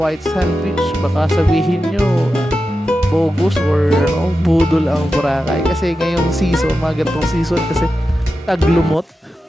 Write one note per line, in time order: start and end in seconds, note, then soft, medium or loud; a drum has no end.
0.00 0.40 D2 medium
0.00 0.25 A#4 medium
0.26 0.77 G#4 medium
0.40 0.92 E2 medium
0.40 1.88 G#3 medium
0.40 1.88 B3 medium
0.40 1.88 D4 medium
0.40 1.89 E4 medium
0.40 1.89 F#4 medium
0.40 kick soft
0.40 ride medium
0.78 1.31 B4 medium
0.93 1.44 F#2 medium
0.93 kick soft
0.93 hi-hat pedal soft
0.93 ride medium
1.29 1.46 G#4 medium
1.29 ride medium
1.46 1.97 G#2 medium
1.46 1.80 F#4 medium
1.46 kick soft
1.83 1.88 E4 medium
1.98 2.49 B2 medium
1.98 2.32 G#4 medium
1.98 kick soft
1.98 hi-hat pedal soft
1.98 ride medium
2.16 snare soft
2.33 2.52 G#4 medium
2.33 snare soft
2.51 2.67 A2 medium
2.51 2.88 A4 medium
2.51 kick soft
2.51 ride medium
2.67 2.85 G#2 soft
2.85 3.02 E2 medium
2.85 3.53 B4 medium
3.02 3.54 G2 medium
3.02 kick soft
3.02 hi-hat pedal medium
3.02 ride medium
3.38 snare soft
3.38 ride soft
3.55 4.06 F#2 medium
3.55 3.89 C#5 medium
3.55 kick soft
3.55 ride medium
3.90 4.06 A3 medium
3.90 4.06 B3 medium
3.90 4.07 C#4 medium
3.90 4.07 E4 medium
3.90 4.07 G#4 medium
3.90 4.61 B4 medium
3.90 snare soft
4.07 4.58 E2 medium
4.07 kick soft
4.07 hi-hat pedal medium
4.07 ride medium
4.59 5.11 F2 medium
4.59 5.09 A4 medium
4.59 kick soft
4.59 ride medium
4.95 snare soft
5.12 5.63 D#2 medium
5.12 5.65 C5 medium
5.12 kick soft
5.12 hi-hat pedal medium
5.12 ride medium
5.47 5.63 A3 medium
5.47 5.63 C4 medium
5.47 5.63 D#4 medium
5.47 5.63 F4 medium
5.47 5.64 G4 medium
5.47 ride medium
5.65 6.16 D2 medium
5.65 5.98 A4 medium
5.65 kick soft
6.01 6.18 C5 medium
6.17 6.68 C2 medium
6.17 6.49 A3 medium
6.17 6.49 C4 soft
6.17 6.49 D#4 soft
6.17 6.50 F4 soft
6.17 6.50 G4 medium
6.17 6.27 A#4 medium
6.17 kick soft
6.17 hi-hat pedal medium
6.17 ride medium
6.52 7.02 C5 medium
6.52 snare soft
6.52 ride soft
6.69 7.20 A#1 medium
6.69 kick soft
6.69 ride medium
7.05 7.22 C5 medium
7.05 snare soft
7.21 7.73 A1 medium
7.21 7.55 A#4 medium
7.21 kick soft
7.21 hi-hat pedal medium
7.21 ride medium
7.56 7.73 A4 medium
7.56 snare soft
7.56 ride medium
7.74 8.25 A#1 medium
7.74 8.62 A#4 medium
7.74 kick soft
8.09 kick medium
8.26 8.77 D2 medium
8.26 kick soft
8.26 hi-hat pedal medium
8.26 ride medium
8.61 8.95 A3 medium
8.61 8.95 A#3 medium
8.61 8.95 D4 medium
8.61 8.95 F4 medium
8.61 8.95 G4 medium
8.61 8.95 A4 medium
8.61 kick medium
8.61 ride medium
8.79 8.95 G2 medium